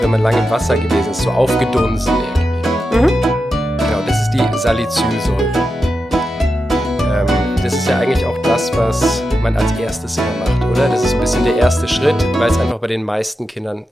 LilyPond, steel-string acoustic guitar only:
\new Staff \with { instrumentName = "Steel-string acoustic guitar" } { \time 4/4 \key b \dorian \tempo 4 = 207 << { r4 <e b cis' e'>8 <cis' e'>8 r4 <e b cis' e'>8 <cis' e'>8 | r4 <fis b dis' fis'>4 r4 <fis b dis' fis'>4 | r4 <e gis b e'>8 <b e'>8 r2 | r4 <fis a d' e'>4 r2 |
r4 <e gis b e'>4 r4 <e gis b e'>4 | r4 <e gis b e'>4 r4 <e gis b e'>8 <b e'>8 | r4 <fis b d' fis'>4 r4 <fis b d' fis'>4 | r4 <e gis b e'>8 <b e'>8 r4 <e gis b e'>8 <b e'>8 |
r4 <e a cis' e'>8 <cis' e'>8 r4 <e a cis' e'>4 | r4 <fis b dis' fis'>8 <dis' fis'>8 r4 <fis b dis' fis'>8 <dis' fis'>8 | r4 <e gis b e'>4 r4 <e gis b e'>4 | } \\ { a,2 e,2 | b,2 fis,2 | e,2 b,4 cis4 | d2 gis,4 fis,4 |
e,2 b,2 | e,2 b,2 | b,2 fis,2 | e,2 b,2 |
a,2 e,2 | b,2 fis,2 | e,2 b,2 | } >> }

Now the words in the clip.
wenn man lang im Wasser gewesen ist, so aufgedunsen irgendwie. Mhm. Genau, das ist die Salicylsäure. Ähm, das ist ja eigentlich auch das, was man als erstes immer macht, oder? Das ist so ein bisschen der erste Schritt, weil es einfach bei den meisten Kindern